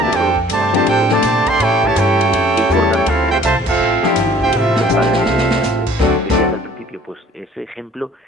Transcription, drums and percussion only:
0.12 kick, ride
0.36 kick
0.49 kick, hi-hat pedal, ride
0.74 ride
0.86 kick, ride
1.09 snare
1.22 kick, snare, hi-hat pedal, ride
1.46 kick, ride
1.60 kick, ride
1.83 kick
1.96 kick, hi-hat pedal, ride
2.21 ride
2.33 kick, ride
2.57 ride
2.69 kick, hi-hat pedal
2.93 ride
3.06 kick, ride
3.43 kick, hi-hat pedal, ride
3.66 kick, crash
4.03 snare
4.16 kick, snare, hi-hat pedal, ride
4.40 kick
4.53 kick, ride
4.76 snare
4.89 hi-hat pedal
5.01 snare
5.13 snare
5.26 snare
5.38 snare
5.51 snare
5.63 snare, hi-hat pedal
5.86 kick, crash
5.99 kick, snare
6.30 kick, snare, crash

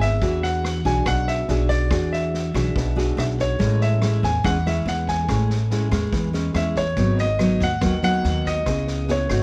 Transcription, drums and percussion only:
0.00 kick, snare
0.21 kick, snare
0.43 snare
0.64 cross-stick, snare
0.85 kick, snare
1.06 kick, cross-stick, snare
1.27 snare
1.48 snare
1.69 kick, snare
1.91 kick, cross-stick, snare
2.13 snare
2.34 snare
2.54 kick, cross-stick, snare
2.76 kick, snare
2.98 snare
3.18 cross-stick, snare
3.39 kick, snare
3.60 kick, snare
3.81 snare
4.02 cross-stick, snare
4.23 kick, snare
4.44 kick, cross-stick, snare
4.66 snare
4.87 snare
5.07 kick, snare
5.29 kick, cross-stick, snare
5.50 snare
5.70 snare
5.91 kick, cross-stick, snare
6.12 kick, snare
6.34 snare
6.54 cross-stick, snare
6.76 kick, snare
6.96 kick, snare
7.18 snare
7.39 cross-stick, snare
7.60 kick, snare
7.81 kick, cross-stick, snare
8.02 snare
8.24 snare
8.45 kick, snare
8.66 kick, cross-stick, snare
8.87 snare
9.08 snare
9.29 kick, cross-stick, snare

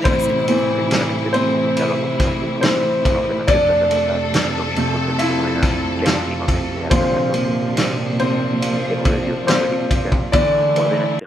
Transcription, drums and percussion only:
0.05 kick, ride
0.48 ride
0.91 snare, ride
1.34 ride
1.77 ride
2.20 kick, snare, ride
2.63 snare, ride
3.05 kick, ride
3.48 kick, ride
3.91 ride
4.34 snare, ride
4.76 ride
5.19 ride
5.62 kick, snare, ride
6.06 snare, ride
6.48 kick, ride
6.91 kick, ride
7.34 ride
7.77 snare, ride
8.19 ride
8.62 ride
9.05 kick, ride
9.48 snare, ride
9.91 kick, ride
10.12 kick
10.33 kick, ride
10.76 ride

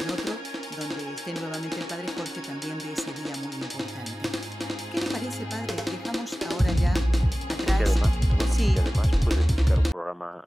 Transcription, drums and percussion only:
0.00 snare, open hi-hat
0.09 snare, open hi-hat
0.18 snare, open hi-hat
0.27 snare, open hi-hat
0.45 open hi-hat
0.54 snare
0.63 open hi-hat
0.72 open hi-hat
0.81 open hi-hat
0.91 snare
0.99 open hi-hat
1.18 open hi-hat
1.36 snare, open hi-hat
1.54 open hi-hat
1.63 closed hi-hat
1.72 snare, open hi-hat
1.81 snare
1.89 open hi-hat
2.08 snare, open hi-hat
2.17 snare
2.26 open hi-hat
2.35 closed hi-hat
2.44 open hi-hat
2.62 open hi-hat
2.80 open hi-hat
2.98 snare, open hi-hat
3.07 snare
3.16 open hi-hat
3.25 snare
3.34 open hi-hat
3.43 closed hi-hat
3.52 open hi-hat
3.61 snare
3.70 open hi-hat
3.79 snare
3.88 open hi-hat
4.06 open hi-hat
4.24 snare, open hi-hat
4.34 snare, open hi-hat
4.43 open hi-hat
4.52 closed hi-hat
4.61 snare, open hi-hat
4.70 snare
4.79 open hi-hat
4.97 snare, open hi-hat
5.01 snare, open hi-hat
5.06 snare, open hi-hat
5.10 snare, open hi-hat
5.15 open hi-hat
5.24 closed hi-hat
5.33 open hi-hat
5.51 open hi-hat
5.69 snare, open hi-hat
5.78 snare, open hi-hat
5.87 snare, open hi-hat
6.05 snare, open hi-hat
6.14 snare, open hi-hat
6.32 snare, open hi-hat
6.41 snare, open hi-hat
6.50 snare, open hi-hat
6.59 kick, open hi-hat
6.69 snare
6.77 kick, open hi-hat
6.87 kick
6.96 snare, open hi-hat
7.14 snare, open hi-hat
7.23 kick
7.32 open hi-hat
7.41 closed hi-hat
7.50 snare, open hi-hat
7.59 snare
7.68 snare, open hi-hat
7.86 snare, open hi-hat
7.95 snare
8.04 kick, open hi-hat
8.13 closed hi-hat
8.22 kick, open hi-hat
8.31 kick
8.40 snare, open hi-hat
8.58 open hi-hat
8.68 kick
8.77 kick, open hi-hat
8.86 snare
8.95 kick, open hi-hat
9.04 kick, open hi-hat
9.13 snare
9.22 kick, open hi-hat
9.31 snare, open hi-hat
9.40 snare
9.49 kick, open hi-hat
9.58 snare
9.67 kick, open hi-hat
9.76 kick
9.85 snare, open hi-hat

